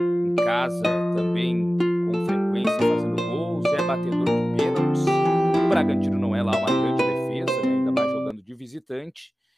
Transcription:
0, 0, Header, 1, 2, 480
1, 0, Start_track
1, 0, Tempo, 487409
1, 827, Time_signature, 4, 2, 24, 8
1, 4679, Tempo, 480769
1, 8228, End_track
2, 0, Start_track
2, 0, Title_t, "Hollow-body jazz guitar"
2, 0, Program_c, 0, 26
2, 0, Note_on_c, 0, 53, 76
2, 0, Note_on_c, 0, 65, 65
2, 0, Note_on_c, 0, 72, 93
2, 373, Note_on_c, 0, 74, 84
2, 829, Note_off_c, 0, 74, 0
2, 832, Note_off_c, 0, 72, 0
2, 833, Note_on_c, 0, 75, 85
2, 838, Note_off_c, 0, 53, 0
2, 842, Note_on_c, 0, 53, 74
2, 862, Note_off_c, 0, 65, 0
2, 1157, Note_on_c, 0, 69, 43
2, 1776, Note_on_c, 0, 65, 55
2, 2100, Note_off_c, 0, 69, 0
2, 2104, Note_on_c, 0, 69, 41
2, 2248, Note_off_c, 0, 53, 0
2, 2252, Note_on_c, 0, 55, 57
2, 2591, Note_off_c, 0, 55, 0
2, 2601, Note_off_c, 0, 75, 0
2, 2605, Note_on_c, 0, 57, 52
2, 2629, Note_on_c, 0, 75, 84
2, 2746, Note_on_c, 0, 46, 64
2, 2756, Note_off_c, 0, 57, 0
2, 2759, Note_off_c, 0, 65, 0
2, 2760, Note_on_c, 0, 53, 43
2, 2763, Note_on_c, 0, 62, 48
2, 2767, Note_off_c, 0, 69, 0
2, 2768, Note_off_c, 0, 75, 0
2, 2771, Note_on_c, 0, 65, 43
2, 2772, Note_on_c, 0, 70, 86
2, 2929, Note_off_c, 0, 70, 0
2, 3132, Note_on_c, 0, 72, 80
2, 3589, Note_off_c, 0, 72, 0
2, 3596, Note_on_c, 0, 74, 84
2, 3722, Note_off_c, 0, 53, 0
2, 3726, Note_on_c, 0, 53, 54
2, 3728, Note_off_c, 0, 74, 0
2, 3732, Note_on_c, 0, 72, 83
2, 4047, Note_off_c, 0, 62, 0
2, 4059, Note_on_c, 0, 62, 42
2, 4188, Note_off_c, 0, 46, 0
2, 4198, Note_off_c, 0, 72, 0
2, 4198, Note_on_c, 0, 46, 63
2, 4202, Note_on_c, 0, 70, 72
2, 4515, Note_off_c, 0, 65, 0
2, 4519, Note_on_c, 0, 69, 92
2, 4524, Note_off_c, 0, 46, 0
2, 4535, Note_on_c, 0, 48, 54
2, 4666, Note_off_c, 0, 62, 0
2, 4677, Note_off_c, 0, 70, 0
2, 4681, Note_off_c, 0, 53, 0
2, 4683, Note_off_c, 0, 48, 0
2, 4690, Note_on_c, 0, 50, 72
2, 4694, Note_on_c, 0, 53, 45
2, 4708, Note_on_c, 0, 60, 48
2, 4998, Note_on_c, 0, 67, 83
2, 5164, Note_off_c, 0, 50, 0
2, 5181, Note_on_c, 0, 52, 59
2, 5463, Note_off_c, 0, 69, 0
2, 5467, Note_on_c, 0, 64, 83
2, 5483, Note_off_c, 0, 53, 0
2, 5494, Note_off_c, 0, 52, 0
2, 5495, Note_on_c, 0, 53, 58
2, 5634, Note_off_c, 0, 60, 0
2, 5634, Note_off_c, 0, 67, 0
2, 5643, Note_off_c, 0, 53, 0
2, 5646, Note_on_c, 0, 43, 67
2, 5652, Note_on_c, 0, 59, 46
2, 6453, Note_on_c, 0, 76, 103
2, 6586, Note_off_c, 0, 59, 0
2, 6589, Note_off_c, 0, 64, 0
2, 6594, Note_off_c, 0, 76, 0
2, 6598, Note_on_c, 0, 72, 106
2, 6601, Note_off_c, 0, 43, 0
2, 6603, Note_on_c, 0, 48, 71
2, 6608, Note_on_c, 0, 60, 47
2, 6624, Note_on_c, 0, 64, 53
2, 6632, Note_on_c, 0, 67, 52
2, 6912, Note_off_c, 0, 67, 0
2, 6916, Note_on_c, 0, 71, 92
2, 7388, Note_off_c, 0, 72, 0
2, 7400, Note_on_c, 0, 72, 94
2, 7545, Note_off_c, 0, 60, 0
2, 7557, Note_on_c, 0, 60, 62
2, 7880, Note_off_c, 0, 71, 0
2, 7882, Note_off_c, 0, 72, 0
2, 7892, Note_on_c, 0, 74, 93
2, 8228, Note_off_c, 0, 48, 0
2, 8228, Note_off_c, 0, 60, 0
2, 8228, Note_off_c, 0, 64, 0
2, 8228, Note_off_c, 0, 74, 0
2, 8228, End_track
0, 0, End_of_file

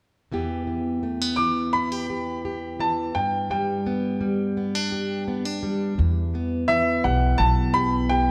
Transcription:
0, 0, Header, 1, 4, 480
1, 0, Start_track
1, 0, Key_signature, 1, "minor"
1, 0, Tempo, 709220
1, 210, Time_signature, 4, 2, 24, 8
1, 5623, End_track
2, 0, Start_track
2, 0, Title_t, "Upright piano"
2, 0, Program_c, 0, 0
2, 921, Note_on_c, 0, 86, 66
2, 1149, Note_off_c, 0, 86, 0
2, 1170, Note_on_c, 0, 83, 72
2, 1898, Note_on_c, 0, 81, 57
2, 1913, Note_off_c, 0, 83, 0
2, 2130, Note_on_c, 0, 79, 62
2, 2142, Note_off_c, 0, 81, 0
2, 2364, Note_off_c, 0, 79, 0
2, 2374, Note_on_c, 0, 79, 50
2, 3786, Note_off_c, 0, 79, 0
2, 4520, Note_on_c, 0, 76, 74
2, 4749, Note_off_c, 0, 76, 0
2, 4765, Note_on_c, 0, 78, 63
2, 4994, Note_on_c, 0, 81, 77
2, 5016, Note_off_c, 0, 78, 0
2, 5236, Note_on_c, 0, 83, 82
2, 5250, Note_off_c, 0, 81, 0
2, 5478, Note_on_c, 0, 79, 73
2, 5491, Note_off_c, 0, 83, 0
2, 5623, Note_off_c, 0, 79, 0
2, 5623, End_track
3, 0, Start_track
3, 0, Title_t, "Steel-string acoustic guitar"
3, 0, Program_c, 1, 25
3, 213, Note_on_c, 1, 40, 51
3, 219, Note_on_c, 1, 52, 42
3, 226, Note_on_c, 1, 59, 41
3, 229, Note_on_c, 1, 67, 47
3, 445, Note_off_c, 1, 52, 0
3, 454, Note_on_c, 1, 52, 42
3, 693, Note_off_c, 1, 59, 0
3, 696, Note_on_c, 1, 57, 37
3, 822, Note_off_c, 1, 57, 0
3, 822, Note_on_c, 1, 59, 36
3, 927, Note_off_c, 1, 52, 0
3, 935, Note_on_c, 1, 52, 44
3, 1178, Note_off_c, 1, 67, 0
3, 1180, Note_on_c, 1, 64, 38
3, 1298, Note_off_c, 1, 64, 0
3, 1298, Note_on_c, 1, 67, 42
3, 1412, Note_off_c, 1, 67, 0
3, 1420, Note_on_c, 1, 67, 53
3, 1656, Note_off_c, 1, 67, 0
3, 1658, Note_on_c, 1, 67, 43
3, 1884, Note_off_c, 1, 52, 0
3, 1892, Note_on_c, 1, 52, 47
3, 2132, Note_off_c, 1, 40, 0
3, 2132, Note_off_c, 1, 52, 0
3, 2134, Note_on_c, 1, 43, 55
3, 2137, Note_off_c, 1, 59, 0
3, 2371, Note_on_c, 1, 55, 46
3, 2616, Note_on_c, 1, 59, 47
3, 2839, Note_off_c, 1, 55, 0
3, 2847, Note_on_c, 1, 55, 46
3, 3086, Note_off_c, 1, 59, 0
3, 3094, Note_on_c, 1, 59, 40
3, 3215, Note_off_c, 1, 59, 0
3, 3215, Note_on_c, 1, 62, 37
3, 3327, Note_off_c, 1, 67, 0
3, 3330, Note_on_c, 1, 67, 44
3, 3569, Note_off_c, 1, 62, 0
3, 3571, Note_on_c, 1, 59, 43
3, 3691, Note_off_c, 1, 59, 0
3, 3691, Note_on_c, 1, 62, 35
3, 3801, Note_off_c, 1, 55, 0
3, 3809, Note_on_c, 1, 55, 42
3, 4022, Note_off_c, 1, 55, 0
3, 4022, Note_off_c, 1, 67, 0
3, 4024, Note_off_c, 1, 43, 0
3, 4048, Note_on_c, 1, 40, 53
3, 4051, Note_off_c, 1, 62, 0
3, 4297, Note_on_c, 1, 59, 45
3, 4526, Note_on_c, 1, 52, 51
3, 4769, Note_on_c, 1, 67, 49
3, 5008, Note_on_c, 1, 47, 45
3, 5241, Note_off_c, 1, 67, 0
3, 5249, Note_on_c, 1, 67, 54
3, 5481, Note_off_c, 1, 67, 0
3, 5489, Note_on_c, 1, 67, 54
3, 5623, Note_off_c, 1, 40, 0
3, 5623, Note_off_c, 1, 47, 0
3, 5623, Note_off_c, 1, 52, 0
3, 5623, Note_off_c, 1, 59, 0
3, 5623, Note_off_c, 1, 67, 0
3, 5623, End_track
4, 0, Start_track
4, 0, Title_t, "Upright bass"
4, 0, Program_c, 2, 32
4, 4052, Note_on_c, 2, 40, 68
4, 4280, Note_off_c, 2, 40, 0
4, 4770, Note_on_c, 2, 35, 56
4, 4999, Note_off_c, 2, 35, 0
4, 5007, Note_on_c, 2, 35, 74
4, 5623, Note_off_c, 2, 35, 0
4, 5623, End_track
0, 0, End_of_file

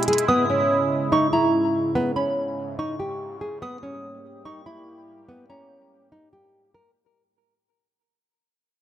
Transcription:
0, 0, Header, 1, 5, 480
1, 0, Start_track
1, 0, Tempo, 416667
1, 329, Time_signature, 4, 2, 24, 8
1, 10156, End_track
2, 0, Start_track
2, 0, Title_t, "Synth bell"
2, 0, Program_c, 0, 98
2, 326, Note_on_c, 0, 87, 100
2, 1242, Note_off_c, 0, 87, 0
2, 1296, Note_on_c, 0, 85, 86
2, 1521, Note_off_c, 0, 85, 0
2, 1530, Note_on_c, 0, 82, 80
2, 1758, Note_off_c, 0, 82, 0
2, 2488, Note_on_c, 0, 83, 77
2, 2717, Note_off_c, 0, 83, 0
2, 3212, Note_on_c, 0, 85, 85
2, 4125, Note_off_c, 0, 85, 0
2, 4175, Note_on_c, 0, 87, 105
2, 5086, Note_off_c, 0, 87, 0
2, 5130, Note_on_c, 0, 85, 84
2, 5358, Note_off_c, 0, 85, 0
2, 5370, Note_on_c, 0, 83, 73
2, 5598, Note_off_c, 0, 83, 0
2, 6332, Note_on_c, 0, 82, 77
2, 6559, Note_off_c, 0, 82, 0
2, 10156, End_track
3, 0, Start_track
3, 0, Title_t, "Nylon-string guitar"
3, 0, Program_c, 1, 24
3, 91, Note_on_c, 1, 68, 75
3, 271, Note_off_c, 1, 68, 0
3, 330, Note_on_c, 1, 59, 97
3, 511, Note_off_c, 1, 59, 0
3, 572, Note_on_c, 1, 61, 73
3, 1248, Note_off_c, 1, 61, 0
3, 1292, Note_on_c, 1, 63, 82
3, 1471, Note_off_c, 1, 63, 0
3, 1533, Note_on_c, 1, 64, 82
3, 2208, Note_off_c, 1, 64, 0
3, 2251, Note_on_c, 1, 59, 103
3, 2431, Note_off_c, 1, 59, 0
3, 2491, Note_on_c, 1, 61, 76
3, 3167, Note_off_c, 1, 61, 0
3, 3213, Note_on_c, 1, 63, 84
3, 3392, Note_off_c, 1, 63, 0
3, 3451, Note_on_c, 1, 67, 76
3, 3901, Note_off_c, 1, 67, 0
3, 3930, Note_on_c, 1, 68, 73
3, 4111, Note_off_c, 1, 68, 0
3, 4171, Note_on_c, 1, 59, 114
3, 4351, Note_off_c, 1, 59, 0
3, 4411, Note_on_c, 1, 61, 76
3, 5087, Note_off_c, 1, 61, 0
3, 5130, Note_on_c, 1, 63, 86
3, 5311, Note_off_c, 1, 63, 0
3, 5370, Note_on_c, 1, 64, 78
3, 6046, Note_off_c, 1, 64, 0
3, 6089, Note_on_c, 1, 59, 99
3, 6270, Note_off_c, 1, 59, 0
3, 6331, Note_on_c, 1, 61, 79
3, 7007, Note_off_c, 1, 61, 0
3, 7051, Note_on_c, 1, 63, 81
3, 7231, Note_off_c, 1, 63, 0
3, 7290, Note_on_c, 1, 67, 72
3, 7741, Note_off_c, 1, 67, 0
3, 7770, Note_on_c, 1, 70, 77
3, 7951, Note_off_c, 1, 70, 0
3, 10156, End_track
4, 0, Start_track
4, 0, Title_t, "Analog synth pad"
4, 0, Program_c, 2, 89
4, 0, Note_on_c, 2, 47, 81
4, 0, Note_on_c, 2, 56, 75
4, 0, Note_on_c, 2, 64, 89
4, 284, Note_off_c, 2, 47, 0
4, 330, Note_on_c, 2, 44, 81
4, 331, Note_on_c, 2, 49, 74
4, 4124, Note_off_c, 2, 56, 0
4, 4124, Note_off_c, 2, 64, 0
4, 4132, Note_off_c, 2, 49, 0
4, 4168, Note_on_c, 2, 58, 74
4, 4168, Note_on_c, 2, 67, 88
4, 4169, Note_on_c, 2, 55, 75
4, 7964, Note_off_c, 2, 44, 0
4, 7970, Note_off_c, 2, 67, 0
4, 7971, Note_off_c, 2, 55, 0
4, 7971, Note_off_c, 2, 58, 0
4, 10156, End_track
5, 0, Start_track
5, 0, Title_t, "Drums"
5, 31, Note_on_c, 9, 42, 45
5, 91, Note_off_c, 9, 42, 0
5, 91, Note_on_c, 9, 42, 50
5, 150, Note_off_c, 9, 42, 0
5, 150, Note_on_c, 9, 42, 59
5, 211, Note_off_c, 9, 42, 0
5, 211, Note_on_c, 9, 42, 79
5, 326, Note_off_c, 9, 42, 0
5, 10156, End_track
0, 0, End_of_file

